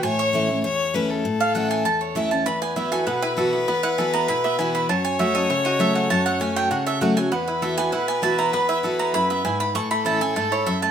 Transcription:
<<
  \new Staff \with { instrumentName = "Mandolin" } { \time 4/4 \key e \major \tempo 4 = 198 gis''8 cis''8 r2. | r8 f''8 fis''8 gis''8 a''8 cis''8 e''8 a''8 | b''8 gis''8 e''8 gis''8 fis''8 b'8 r4 | r8 fis''8 gis''8 ais''8 b''8 e''8 gis''8 b''8 |
a''8 gis''8 e''8 dis''8 cis''8 dis''8 e''8 fis''8 | a''8 fis''8 gis''8 g''8 fis''8 e''8 fis''8 gis''8 | fis''8 b'8 e''8 gis''8 fis''8 gis''8 a''8 ais''8 | b''8 e''8 r8 ais''8 b''8 e''8 gis''8 b''8 |
cis'''8 b''8 a''8 gis''8 a''8 cis''8 e''8 a''8 | }
  \new Staff \with { instrumentName = "Fiddle" } { \time 4/4 \key e \major cis''2 cis''4 b'8 a'8~ | a'2.~ a'8 r8 | b'1~ | b'1 |
cis''1~ | cis''2.~ cis''8 r8 | b'1~ | b'1 |
a'1 | }
  \new Staff \with { instrumentName = "Five-string banjo" } { \time 4/4 \key e \major r1 | r1 | e8 b8 e'8 a'8 b8 e'8 a'8 b8 | b8 e'8 a'8 b8 e'8 b8 e'8 e'8 |
fis4 fis'8 a'8 a8 fis'8 a'8 a8 | fis'8 a8 cis'8 a8 fis'8 a'8 fis'8 a8 | b8 e'8 a'8 b8 e'8 b8 e'8 e'8 | b8 e'8 a'8 b8 e'8 b8 e'8 e'8 |
e8 a8 e'8 a'8 a8 e'8 a'8 a8 | }
  \new Staff \with { instrumentName = "Steel-string acoustic guitar" } { \time 4/4 \key e \major << { r4 <e a cis' e'>8 <cis' e'>8 r4 <e a cis' e'>4 | r4 <e a cis' e'>4 r4 <e a cis' e'>8 <cis' e'>8 | r4 <e b e' fis'>8 <e' fis'>8 r4 <e b e' fis'>8 <e' fis'>8 | r4 <e b e' fis'>4 r4 <e b e' fis'>4 |
r4 <fis a cis' fis'>8 <cis' fis'>8 r4 <fis a cis' fis'>4 | r4 <fis a cis' fis'>4 r4 <fis a cis' fis'>8 <cis' fis'>8 | r4 <e b e' fis'>8 <e' fis'>8 r4 <e b e' fis'>4 | r4 <e b e' fis'>4 r2 |
r4 <e a cis' e'>8 <cis' e'>8 r2 | } \\ { a,2 e,2 | a,2 e,2 | e,2 b,2 | e,2 b,2 |
fis,2 cis2 | fis,2 cis2 | e,2 b,2 | e,2 fis,4 gis,4 |
a,2 gis,4 fis,4 | } >> }
>>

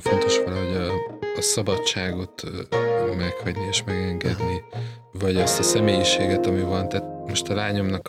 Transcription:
<<
  \new Staff \with { instrumentName = "Nylon-string guitar" } { \time 4/4 \key f \minor \tempo 4 = 90 bes'8 r16 c''16 r16 bes'16 r16 aes'8 r16 bes'16 r4 r16 | bes'8 r16 c''16 r16 bes'16 r16 aes'8 r16 bes'16 r4 r16 | aes'2. r4 | }
  \new Staff \with { instrumentName = "Twelve-string acoustic guitar" } { \clef bass \time 4/4 \key f \minor <aes c' ees' bes'>8 <aes ees'>8 <aes ees'>8 <aes ees'>8 r8 <aes ees'>8 <aes ees'>8 r8 | <bes, aes des' f' bes'>8 <bes, aes>8 <bes, aes>8 <bes, aes>8 r8 <bes, aes>8 <bes, aes>8 r8 | <f, ees f aes c' f'>1 | }
>>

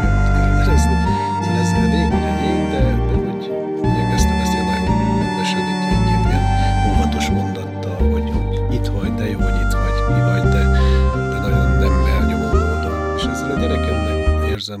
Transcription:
<<
  \new Staff \with { instrumentName = "Harmonica" } { \time 6/8 \key g \minor \tempo 4. = 58 f''4 a''8 bes''8 a''4 | g''4. r4 a''8~ | a''4 bes''8 a''4. | g''2 r4 |
r4. f''8 d''8 f''8 | f''8 c''8 f''8 f''8 c''8 f''8 | f''8 d''8 f''8 ees''4. | }
  \new Staff \with { instrumentName = "Steel-string acoustic guitar" } { \time 6/8 \key g \minor << { r8 f'8 bes4 f'8 bes'8 | <g bes ees' g'>8 ees'8 bes4 ees'4 | r8 fis'8 d'4 fis'8 a'8 | r8 d'8 bes4 d'8 bes'8 |
bes'8 d'8 bes4 bes'8 d'8 | g'4 c'2 | g'8 ees'8 c'4 g'8 ees'8 | } \\ { g,4 r8 g4 r8 | ees4 r8 g4 r8 | d4 r8 fis4 r8 | g,4 r8 g4 r8 |
g,4 r8 g4 r8 | c4 r8 bes,8 c8 d8 | ees4 r8 g4 r8 | } >> }
  \new Staff \with { instrumentName = "Cello" } { \clef bass \time 6/8 \key g \minor d4 f8 g8 f4 | ees4. r4 fis8~ | fis4 g8 fis4. | d2 r4 |
r2. | r2. | r2. | }
  \new Staff \with { instrumentName = "Upright bass" } { \clef bass \time 6/8 \key g \minor g,,4 d,8 g,4 d,8 | ees,4 bes,,8 ees4 bes,,8 | d,4 a,,8 d4 a,,8 | g,,4 d,8 g,4 d,8 |
g,,4 g,,8 g,,4 b,,8 | c,4 c,8 c,4 d,8 | ees,4 ees,8 ees,4 ees,8 | }
>>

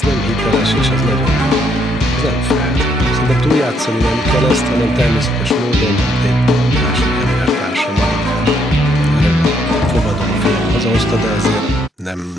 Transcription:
<<
  \new Staff \with { instrumentName = "Sitar" } { \time 4/4 \key a \dorian \tempo 4 = 121 \tuplet 3/2 { r4 g'8 e'8 g'8 e'8 g'8 e'8 c'8~ } c'4 | r4. a'8 a'8 e'8 e'8 d'8 | d'8 d'2. r8 | r4. a'8 a'8 e'8 e'8 d'8 |
d'8 b2. d'8 | e'4 fis'4 g'4 a'4 | }
  \new Staff \with { instrumentName = "Sitar" } { \time 4/4 \key a \dorian r2 \tuplet 3/2 { r4 e8~ } e4~ | e8 r4 fis'8 fis'8 b8 b8 fis8 | fis8 fis2. r8 | r4. fis'8 fis'8 b8 b8 fis8 |
fis8 r2. r8 | r1 | }
  \new Staff \with { instrumentName = "Overdriven electric guitar" } { \clef bass \time 4/4 \key a \dorian g,4 a,8 c4 d8 a,4 | b,4. d8 b,8 b,8 r4 | r8 d8 b,4 d8 b,8 r8 g8 | b,4. d8 b,8 b,8 r4 |
a,4 b,8 d4 e8 b,4 | a,8 g8 e'8 c'8 e'8 g8 c'8 c8 | }
  \new Staff \with { instrumentName = "Fingered electric bass" } { \clef bass \time 4/4 \key a \dorian g,,4 a,,8 c,4 d,8 a,,4 | b,,4. d,8 b,,8 b,,8 r4 | r8 d,8 b,,4 d,8 b,,8 r8 g,8 | b,,4. d,8 b,,8 b,,8 r4 |
a,,4 b,,8 d,4 e,8 b,,4 | a,,8 a,,4. a,,4. c,8 | }
  \new DrumStaff \with { instrumentName = "Drums" } \drummode { \time 4/4 <cymc bd>8 cymc8 <cymc sn>8 <cymc bd>8 cymc8 <cymc bd>8 <cymc sn>8 cymc8 | <cymc bd>8 cymc8 <cymc sn>8 <cymc bd>8 <cymc bd>8 cymc8 <cymc sn>8 <cymc sn>8 | <cymc bd>8 <cymc bd>8 <cymc sn>8 cymc8 <cymc bd>8 cymc8 <cymc sn>8 <cymc bd>8 | <cymc bd>8 cymc8 <cymc sn>8 <cymc bd>16 sn16 <cymc bd>8 cymc8 <cymc sn>8 cymc8 |
<cymc bd>8 cymc8 <cymc sn>8 <cymc bd>16 sn16 cymc8 <cymc bd>8 <cymc sn>8 sn16 tomfh16 | <hho bd>8. sn16 <hho sn>8 bd8 <hho bd>4 <hho sn>8 <bd sn>8 | }
>>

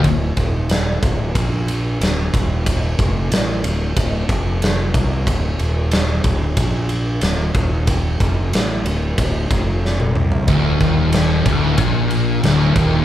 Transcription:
<<
  \new Staff \with { instrumentName = "Distorted electric guitar" } { \clef bass \time 4/4 \key c \mixolydian \tempo 4 = 92 r1 | r1 | r1 | r1 |
d,8 ees,4 d,8 bes,4 d,8 ees,8 | }
  \new Staff \with { instrumentName = "Distorted electric guitar" } { \clef bass \time 4/4 \key c \mixolydian r1 | r1 | r1 | r1 |
d,8 ees,4 d,8 bes,4 d,8 ees,8 | }
  \new Staff \with { instrumentName = "Fingered electric bass" } { \clef bass \time 4/4 \key c \mixolydian d,,8 ees,,4 d,,8 bes,,4 d,,8 ees,,8~ | ees,,8 f,,8 a,,8 d,,8 d,,8 f,,4 c,8 | d,,8 ees,,4 d,,8 bes,,4 d,,8 ees,,8~ | ees,,8 f,,8 a,,8 d,,8 d,,8 f,,4 c,8 |
d,,8 ees,,4 d,,8 bes,,4 d,,8 ees,,8 | }
  \new DrumStaff \with { instrumentName = "Drums" } \drummode { \time 4/4 <bd cymr>8 <bd cymr>8 <cymr sn>8 <bd cymr>8 <bd cymr>8 cymr8 <cymr sn>8 <bd cymr>8 | <bd cymr>8 <bd cymr>8 <cymr sn>8 cymr8 <bd cymr>8 <bd cymr>8 <cymr sn>8 <bd cymr>8 | <bd cymr>8 cymr8 <cymr sn>8 <bd cymr>8 <bd cymr>8 cymr8 <cymr sn>8 <bd cymr>8 | <bd cymr>8 <bd cymr>8 <cymr sn>8 cymr8 <bd cymr>8 <bd cymr>8 sn16 tommh16 toml16 tomfh16 |
<bd cymr>8 <bd cymr>8 <cymr sn>8 <bd cymr>8 <bd cymr>8 cymr8 <cymr sn>8 <bd cymr>8 | }
>>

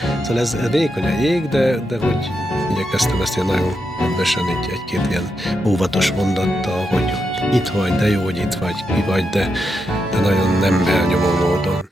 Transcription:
<<
  \new Staff \with { instrumentName = "Violin" } { \time 4/4 \key cis \phrygian \tempo 4 = 122 eis''4 eis''8 gis''4. r4 | fis''8 a''4 cis'''8 b''8 a''4 b''8~ | b''2~ b''8 r4. | e''8 fis''4 gis''8 fis''4. eis''8~ |
eis''4 r8 a''8 gis''4. r8 | \key a \major a''2 b''2 | }
  \new Staff \with { instrumentName = "Bandoneon" } { \time 4/4 \key cis \phrygian << { r1 | r1 | r1 | r1 |
r2. r8 a''16 gis''16 | \key a \major \tuplet 3/2 { fis''8 e''8 fis''8 gis''8 a''8 gis''8 fis''8 a''8 gis''8 fis''8 e''8 d''8 } | } \\ { r1 | r1 | r1 | r1 |
r1 | <a' cis''>2 <a' d''>2 | } >> }
  \new Staff \with { instrumentName = "String section" } { \time 4/4 \key cis \phrygian <cis' eis' gis'>8 r8 <cis' eis' gis'>8 r8 <cis' eis' gis'>8 r8 <cis' eis' gis'>8 r8 | <a e' fis'>8 r8 <a e' fis'>8 r8 <b d' fis'>8 r8 <b d' fis'>8 r8 | <b e' fis'>8 r8 <b e' fis'>8 r8 <gis cis' eis'>8 r8 <gis cis' eis'>8 r8 | <a cis' fis'>8 r8 <a cis' fis'>8 r8 <b d' fis'>8 r8 <b d' fis'>8 r8 |
<gis cis' eis'>8 r8 <gis cis' eis'>8 r8 <gis d' e'>8 r8 <gis d' e'>8 r8 | \key a \major <a cis' e'>8 <a cis' e'>4. <a d' fis'>2 | }
  \new Staff \with { instrumentName = "Nylon-string guitar" } { \time 4/4 \key cis \phrygian <cis eis gis cis' eis'>8 r8 <cis eis gis cis' eis'>8 r8 <cis eis gis cis' eis'>8 r8 <cis eis gis cis' eis'>8 r8 | <cis e a cis' fis'>8 r8 <cis e a cis' fis'>8 r8 <b, d b d' fis'>8 r8 <b, d b d' fis'>8 r8 | <b, e b e' fis'>8 r8 <b, e b e' fis'>8 r8 <cis eis gis cis' eis'>8 r8 <cis eis gis cis' eis'>8 r8 | <cis fis a cis' fis'>8 r8 <cis fis a cis' fis'>8 r8 <b, d b d' fis'>8 r8 <b, d b d' fis'>8 r8 |
<cis eis gis cis' eis'>8 r8 <cis eis gis cis' eis'>8 r8 <b, d gis b e'>8 r8 <b, d gis b e'>8 r8 | \key a \major <e a cis' e'>8 <e a cis' e'>8 r4 <d a d' fis'>8 r4. | }
  \new Staff \with { instrumentName = "Double bass" } { \clef bass \time 4/4 \key cis \phrygian cis,8 r8 gis,,8 r8 cis,8 r8 gis,,8 r8 | fis,,8 r8 cis,8 r8 b,,8 r8 fis,,8 r8 | e,8 r8 b,,8 r8 cis,8 r8 gis,,8 b,,8 | cis,8 r8 cis,8 r8 b,,8 r8 fis,,8 r8 |
cis,8 r8 gis,,8 r8 e,8 r8 b,,8 r8 | \key a \major a,,8 e,,4. d,2 | }
>>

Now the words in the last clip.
Szóval ez, ez vékony a jég, de, de hogy igyekeztem ezt én nagyon kedvesen így egy-két ilyen óvatos mondattal, hogy, hogy itt vagy, de jó, hogy itt vagy, ki vagy, de, de nagyon nem elnyomó módon.